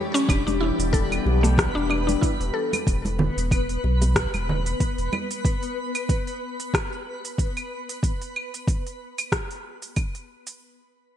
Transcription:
Already playing: E3 G3 A3 D4 G4 C#5 B5
0.14 C#4, open hi-hat, shaker
0.28 E1 E3 G3 B3 D4 G4 B4, kick, open hi-hat, claves, shaker
0.47 D4, open hi-hat, high conga, shaker
0.61 E4, high bongo
0.79 E1, open hi-hat, shaker
0.93 A4, kick, open hi-hat, shaker
1.12 open hi-hat, claves, shaker
1.25 B1, high bongo
1.43 A3, open hi-hat, high bongo, shaker
1.58 kick, cross-stick, open hi-hat, shaker
1.75 E1 D4, shaker
1.90 D4, claves
2.07 D4, open hi-hat, high conga, shaker
2.21 E4, kick, open hi-hat, shaker
2.40 E1, open hi-hat, shaker
2.54 A4
2.73 open hi-hat, high bongo, high conga, claves, shaker
2.87 E1, kick, open hi-hat, shaker
3.05 open hi-hat, high conga, shaker
3.19 high bongo, low conga
3.37 E1, open hi-hat, shaker
3.51 kick, open hi-hat, claves, shaker
3.69 open hi-hat, shaker
3.84 B1, high bongo
4.01 open hi-hat, high bongo, high conga, shaker
4.16 kick, cross-stick, open hi-hat, shaker
4.33 E1, open hi-hat, high conga, claves, shaker
4.49 low conga
4.66 open hi-hat, shaker
4.80 kick, open hi-hat, shaker
4.98 E1, open hi-hat, shaker
5.12 high bongo, high conga, claves
5.31 open hi-hat, shaker
5.45 kick, open hi-hat, shaker
5.63 open hi-hat, shaker
5.95 open hi-hat, claves, shaker
6.09 kick, open hi-hat, shaker
6.27 open hi-hat, shaker
6.60 open hi-hat, shaker
6.74 kick, cross-stick, open hi-hat, claves, shaker
6.93 shaker
7.25 open hi-hat, shaker
7.38 kick, open hi-hat, shaker
7.57 open hi-hat, claves, shaker
7.89 open hi-hat, shaker
8.03 kick, open hi-hat, shaker
8.22 open hi-hat, shaker
8.36 claves
8.54 open hi-hat, shaker
8.68 kick, open hi-hat, shaker
8.87 open hi-hat, shaker
9.18 open hi-hat, claves, shaker
9.32 kick, cross-stick, open hi-hat, shaker
9.51 open hi-hat, shaker
9.82 open hi-hat, shaker
9.96 kick, open hi-hat, claves, shaker
10.15 open hi-hat, shaker
10.47 open hi-hat, shaker

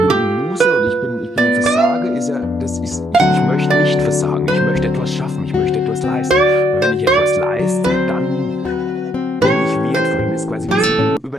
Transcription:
Already playing: A4
0.10 G2 F4 G4
0.60 B4
0.86 G2
1.38 B3 D5
1.65 G2 D4 F5
2.42 F2
2.91 E2
3.15 F5
3.19 D2 D3 F#3 C4 F#4 F#5
3.70 D5
3.98 D2
4.48 F#3 C5
4.75 D2 C4
5.53 D2 F#4
6.04 C4
6.31 D2 F#4 D5
6.82 C5
7.07 D2 D5
7.59 F#3
7.84 D2 C4 C5
8.65 D2 F#4 B4
9.14 C4
9.41 A2 E3 A3 C#4 G4 C#5
9.94 C5
10.19 A2
10.69 F#3 A4
10.83 A3
10.98 A2 C#4

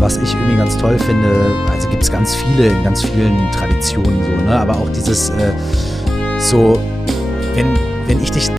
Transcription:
Already playing: G#2 G#3 C4 D#4
0.00 G#1 D#3 F3 G#3 C4 D#4 F4 G#4 C5
0.06 F4
0.33 ride
0.66 G#1, ride
0.98 F1 D#3 F3 A3 C4 D#4 F4 A4 C5, snare, ride
1.02 G#3
1.07 A3 C5
1.35 ride
1.67 A1, kick, ride
2.00 A#1 A#2 A#3 D4 F4 A#4, kick, ride
2.36 ride
2.68 A#1, ride
3.02 D4 F4 A#4 C5, snare, ride
3.38 ride
3.71 D2, kick, ride
4.03 D#2 D#3 A#3 C4 D#4 G4 A#4 C5, kick, ride, tambourine
4.39 ride
4.71 D#2, ride
5.05 D#2 D#3 G3 A#3 C#4 D#4 F4 G4 C5, snare, ride, tambourine
5.39 ride, tambourine
5.73 G1, kick, ride, tambourine
6.05 G#1 G#2 G#3 C4 D#4 G#4 C5 G5, kick, ride, tambourine
6.09 C4
6.42 ride
6.74 G#1, ride
7.06 C2 C3 A#3 C#4 E4 G4 C5, snare, ride, tambourine
7.11 C#4 E4 A#4
7.42 ride, tambourine
7.75 G1, kick, ride, tambourine
8.08 G#1 G#2 G3 C4 D#4 F4 C5, kick, ride
8.12 G#3 C4 D#4 F4 G#4 C5, tambourine
8.43 ride

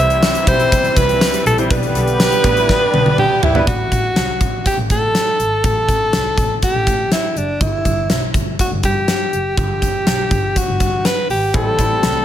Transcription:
Already playing: C3 E3 G3 C4 E4 C5
0.00 C2 E5
0.10 closed hi-hat
0.23 snare, tambourine
0.35 closed hi-hat
0.47 B1 G3 C4 E4 C5 E5, kick, closed hi-hat
0.60 closed hi-hat
0.72 kick, closed hi-hat
0.84 closed hi-hat
0.96 C2 B4, kick, closed hi-hat
1.09 closed hi-hat
1.21 snare, tambourine
1.34 closed hi-hat
1.46 A#1 A4, closed hi-hat
1.58 G3 C4 E4 C5, closed hi-hat
1.70 B1 D3 G3 B3 D4 G4 B4, kick, closed hi-hat
1.83 closed hi-hat
1.95 B1, closed hi-hat
2.07 closed hi-hat
2.20 G4, snare, tambourine
2.32 closed hi-hat
2.44 A1 G3 B3 D4 B4, kick, closed hi-hat
2.56 E4, closed hi-hat
2.69 D4, kick, snare
2.94 B1, high tom
3.06 D4, high tom
3.18 G4, mid tom
3.43 G#1 E4, floor tom
3.54 G3 B3 D4 B4, floor tom
3.67 A1 F#4, kick, closed hi-hat
3.92 A1, kick, closed hi-hat
4.16 C2, snare, closed hi-hat
4.41 A1, kick, closed hi-hat
4.66 G4, kick, closed hi-hat
4.78 A1
4.90 A2 A4, kick, closed hi-hat
5.15 snare, closed hi-hat
5.39 G#1, closed hi-hat
5.64 A1 A4, kick, closed hi-hat
5.88 A1, kick, closed hi-hat
6.13 C2, snare, closed hi-hat
6.37 A1, kick, closed hi-hat
6.62 G4, kick, closed hi-hat
6.75 A1
6.87 A2, kick, closed hi-hat
7.12 E4, snare, closed hi-hat
7.36 F#1 D4, closed hi-hat
7.61 G1 E4, kick, closed hi-hat
7.85 G1, kick, closed hi-hat
8.10 B1, snare, closed hi-hat
8.34 G1, kick, closed hi-hat
8.59 F#4, kick, closed hi-hat
8.71 G1
8.83 G2 G4, kick, closed hi-hat
9.08 snare, closed hi-hat
9.33 F#1, closed hi-hat
9.57 G1 G4, kick, closed hi-hat
9.82 G1, kick, closed hi-hat
10.07 B1, snare, closed hi-hat
10.31 G1, kick, closed hi-hat
10.56 F#4, kick, closed hi-hat
10.68 G1
10.80 G2, kick, closed hi-hat
11.05 B4, snare, closed hi-hat
11.30 G#1 G4, open hi-hat
11.53 A1 E3 G3 A3 C4 E4 G4 A4, kick, closed hi-hat
11.78 A1 G3 C4 E4 A4, kick, closed hi-hat
12.03 C2, snare, closed hi-hat

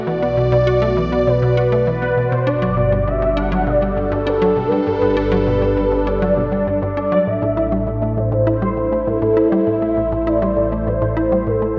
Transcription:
Already playing: B2 F#4 D5
0.07 B1 E3 D5
0.22 B3
0.37 B2
0.52 B2
0.67 F#4
0.82 A3
0.97 E3
1.12 B3
1.27 B2 B4
1.42 B2
1.57 F#4
1.72 A3
1.87 E3 B4
2.02 B3
2.17 B2
2.28 C5
2.32 B2
2.47 G1 G3 D4 D5
2.62 F#3
2.77 B2
2.85 D4
2.92 G3
3.07 G2 E5
3.15 A4
3.22 G2
3.37 D4 F#5
3.52 F#3
3.67 B2 D5
3.82 G3
3.97 G2
4.12 G2
4.27 D4 A4
4.42 F#3
4.57 B2
4.68 B4
4.72 G3
4.87 G1 G2 B4
5.02 G2
5.17 D4
5.32 F#3
5.47 B2
5.62 G3
5.77 G2
5.92 G2
6.07 D4 D5
6.22 F#3
6.37 B2
6.52 G3
6.67 G2
6.82 G2
6.97 D4 D5
7.12 F#3
7.27 A1 A2 A3 E5
7.42 A2
7.57 E4
7.72 G3
7.87 A2 E4
8.02 A3
8.17 A2 C5
8.32 A2
8.44 E4 C5
8.62 G3
8.77 A2
8.92 A3
9.07 A2 A4
9.22 A2
9.37 E4
9.48 E5
9.52 G3
9.67 A1 A2
9.82 A3
9.97 A2
10.12 A2
10.27 E4 D5
10.42 G3
10.57 A2
10.72 A3
10.87 A2 C5
11.02 A2
11.17 E4
11.32 G3
11.47 A2 A4
11.62 A3

